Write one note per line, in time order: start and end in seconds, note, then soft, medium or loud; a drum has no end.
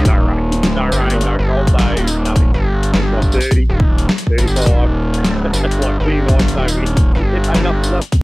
0.05 0.65 D#1 loud
0.05 kick loud
0.05 closed hi-hat medium
0.52 closed hi-hat medium
0.63 0.90 D1 loud
0.63 snare loud
0.63 closed hi-hat medium
0.92 1.36 G1 loud
0.92 tambourine medium
1.10 closed hi-hat medium
1.21 closed hi-hat medium
1.39 1.94 G1 loud
1.67 kick loud
1.67 closed hi-hat medium
1.79 snare loud
1.79 closed hi-hat medium
1.97 2.51 D#1 loud
1.97 closed hi-hat medium
2.07 closed hi-hat medium
2.07 tambourine medium
2.25 closed hi-hat medium
2.36 kick loud
2.36 closed hi-hat medium
2.54 2.92 G1 loud
2.54 cross-stick soft
2.83 closed hi-hat medium
2.94 3.38 G1 loud
2.94 snare loud
3.22 kick medium
3.22 tambourine soft
3.32 tambourine soft
3.41 closed hi-hat medium
3.41 tambourine soft
3.51 kick loud
3.51 closed hi-hat medium
3.69 4.07 D#1 loud
3.80 kick loud
3.98 closed hi-hat medium
4.09 snare loud
4.18 closed hi-hat medium
4.27 kick medium
4.38 4.65 G1 loud
4.38 closed hi-hat medium
4.38 tambourine soft
4.47 tambourine soft
4.56 closed hi-hat medium
4.56 tambourine soft
4.62 tambourine medium
4.66 5.26 D#1 loud
4.66 kick loud
4.66 closed hi-hat medium
5.14 closed hi-hat medium
5.25 5.51 D1 loud
5.25 snare loud
5.25 closed hi-hat medium
5.53 5.97 G1 loud
5.53 tambourine medium
5.71 closed hi-hat medium
5.82 closed hi-hat medium
6.00 6.55 G1 loud
6.28 kick loud
6.28 closed hi-hat medium
6.39 snare loud
6.39 closed hi-hat soft
6.48 closed hi-hat medium
6.57 7.12 D#1 loud
6.68 closed hi-hat medium
6.68 tambourine medium
6.86 closed hi-hat medium
6.97 kick loud
6.97 closed hi-hat medium
7.15 7.53 G1 loud
7.15 cross-stick soft
7.44 closed hi-hat medium
7.54 7.99 G1 loud
7.54 snare loud
7.54 closed hi-hat medium
7.84 tambourine medium
8.02 closed hi-hat medium
8.12 kick loud
8.12 closed hi-hat medium